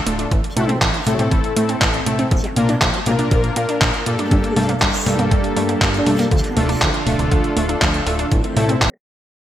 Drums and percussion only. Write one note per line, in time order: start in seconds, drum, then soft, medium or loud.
0.07 closed hi-hat medium
0.19 closed hi-hat soft
0.31 kick loud
0.31 closed hi-hat medium
0.44 closed hi-hat soft
0.57 closed hi-hat medium
0.57 high conga medium
0.69 closed hi-hat soft
0.81 kick loud
0.81 clap loud
0.81 closed hi-hat medium
0.94 closed hi-hat soft
1.07 closed hi-hat medium
1.07 high conga medium
1.19 closed hi-hat soft
1.31 kick loud
1.31 closed hi-hat medium
1.44 closed hi-hat soft
1.57 closed hi-hat loud
1.69 closed hi-hat soft
1.81 kick loud
1.81 clap loud
1.81 closed hi-hat medium
1.94 closed hi-hat soft
2.06 closed hi-hat medium
2.06 high conga medium
2.19 closed hi-hat soft
2.31 kick loud
2.31 closed hi-hat medium
2.44 closed hi-hat soft
2.56 closed hi-hat medium
2.56 high conga medium
2.69 closed hi-hat soft
2.81 kick loud
2.81 clap loud
2.81 closed hi-hat medium
2.94 closed hi-hat soft
3.06 closed hi-hat medium
3.06 high conga medium
3.19 closed hi-hat soft
3.31 kick loud
3.31 closed hi-hat medium
3.44 closed hi-hat soft
3.56 closed hi-hat medium
3.69 closed hi-hat soft
3.81 kick loud
3.81 clap loud
3.81 closed hi-hat medium
3.94 closed hi-hat soft
4.06 closed hi-hat medium
4.19 closed hi-hat soft
4.31 kick loud
4.31 closed hi-hat medium
4.44 closed hi-hat soft
4.56 open hi-hat loud
4.56 high conga medium
4.69 closed hi-hat soft
4.81 kick loud
4.81 clap loud
4.81 closed hi-hat medium
4.94 closed hi-hat soft
5.06 open hi-hat medium
5.06 high conga medium
5.19 closed hi-hat soft
5.31 kick loud
5.31 closed hi-hat medium
5.44 closed hi-hat soft
5.57 open hi-hat loud
5.69 closed hi-hat soft
5.81 kick loud
5.81 clap loud
5.81 closed hi-hat medium
5.94 closed hi-hat soft
6.06 open hi-hat medium
6.06 high conga medium
6.19 closed hi-hat soft
6.31 kick loud
6.31 closed hi-hat medium
6.44 closed hi-hat soft
6.57 open hi-hat loud
6.57 high conga medium
6.69 closed hi-hat soft
6.81 kick loud
6.81 clap loud
6.81 closed hi-hat medium
6.94 closed hi-hat soft
7.07 open hi-hat medium
7.07 high conga medium
7.19 closed hi-hat soft
7.32 kick loud
7.32 closed hi-hat medium
7.44 closed hi-hat soft
7.57 open hi-hat loud
7.69 closed hi-hat soft
7.82 kick loud
7.82 clap loud
7.82 closed hi-hat medium
7.94 closed hi-hat soft
8.07 open hi-hat medium
8.19 closed hi-hat soft
8.32 kick loud
8.32 closed hi-hat medium
8.44 closed hi-hat soft
8.57 open hi-hat loud
8.57 high conga medium
8.69 closed hi-hat soft
8.82 kick loud
8.82 clap loud
8.82 closed hi-hat medium